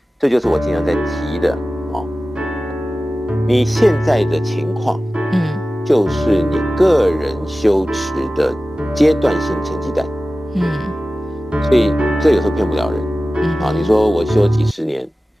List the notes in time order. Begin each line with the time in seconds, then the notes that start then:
0.43 D2
0.93 C#4 E4 F#4 A4
2.35 C#4 E4 F#4 A4
3.28 A2
3.75 C#4 E4 F#4 A4
5.14 C#4 E4 F#4 A4
6.06 D2
6.53 C4 E4 G4 A4
7.87 C4 E4 G4 A4
8.78 D2
9.24 C4 E4 G4 A4
10.60 C4 E4 G4 A4
11.52 D2
11.98 C#4 E4 F#4 A4
13.34 C#4 E4 F#4 A4
14.28 A2